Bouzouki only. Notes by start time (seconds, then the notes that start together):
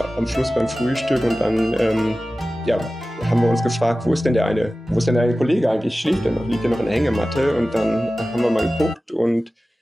Already playing: D5
0.34 E5
0.76 F5
0.95 E5
1.16 F5
1.21 G5
1.30 F5
1.58 F5
1.78 E5
1.90 E5
1.99 D5
2.41 A#4
2.82 A#4
3.03 A4
3.23 G4
3.29 A4
3.37 G4
6.06 C#5
6.12 A#4
6.53 A4
6.74 A#4
6.96 A4
7.15 C#5
7.36 D5
7.76 E5
8.18 F5
8.38 E5
8.59 F5
8.80 G5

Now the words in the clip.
am Schluss beim Frühstück und dann ähm, ja, haben wir uns gefragt, wo ist denn der eine, wo ist denn der eine Kollege eigentlich? Schläft der noch? Liegt der noch in der Hängematte? Und dann haben wir mal geguckt und